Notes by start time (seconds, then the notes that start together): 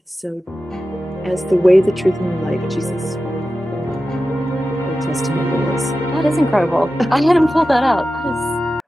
0.47 D#2 D#3 G3 F4
0.72 G3
0.93 A#4
1.15 C5
1.37 A#4
1.59 G3
1.79 A#2
2.00 F4
2.21 A#2
2.43 G3
2.63 A#4
2.83 C5
3.03 A#4
3.25 G3
3.45 A#2
3.66 F4
3.87 C#2 C#3 C4 A#4
4.08 C4
4.30 A#4
4.49 C5
4.71 A#4
4.91 C4
5.12 C#3
5.33 F4
5.56 C#2
5.77 C4
6.00 A#4
6.22 C5
6.44 A#4
6.67 C4
6.91 C#3
7.15 F4
7.36 D#2 F5 A#5
7.81 D#4
8.25 A#2 F4